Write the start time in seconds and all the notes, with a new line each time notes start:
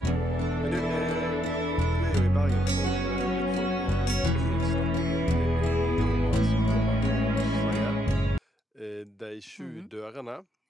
Already playing: G#3 C#4 E4
0.03 E1 E2 E3 D4 A4
0.39 D4
0.75 E4
1.08 D4
1.43 E4
1.78 E1 D4
2.13 F#1 F#2 F#3 B3 C#4
2.49 B3
2.67 C#4
2.84 F#4
3.18 C#4
3.54 F#4
3.88 F#1 B3
4.07 C#4
4.23 E1 E3 A3
4.60 C#4
4.94 E4
5.28 E1 E2 B3 G#4
5.63 E4
5.98 G#1 B3
6.33 A1 A2 E3 G#3 C#4 E4
6.68 G#3
7.02 C#4
7.37 E4
7.72 G#3
8.07 F#1 C#4